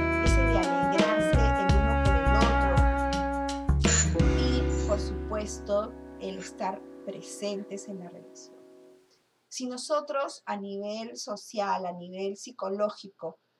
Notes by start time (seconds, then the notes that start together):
Already playing: D#2 F#3 B3 C#4 E4 F#4 D#5
0.12 shaker
0.26 G#1, kick, closed hi-hat, shaker
0.47 shaker
0.63 C#4, closed hi-hat, shaker
0.83 high conga, shaker
0.94 E4
0.98 D#4, snare, closed hi-hat, shaker
1.20 high conga, shaker
1.33 B1 C#4, kick, low conga, shaker
1.55 shaker
1.69 C#2, kick, closed hi-hat, shaker
1.90 shaker
2.05 kick, closed hi-hat, high conga, low conga, shaker
2.26 B1, shaker
2.40 snare, closed hi-hat, high conga, shaker
2.61 shaker
2.77 kick, low conga, shaker
2.98 shaker
3.13 closed hi-hat, high conga, shaker
3.33 shaker
3.49 closed hi-hat, shaker
3.68 C#2, high conga, shaker
3.84 D#2, snare, closed hi-hat, shaker
4.05 high conga, shaker
4.15 E3 B3
4.19 C#2 C#4 D#4, kick, crash, high conga
4.24 F#4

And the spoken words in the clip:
ese de alegrarse el uno por el otro. Y, por supuesto, el estar presentes en la relación. Si nosotros a nivel social, a nivel psicológico,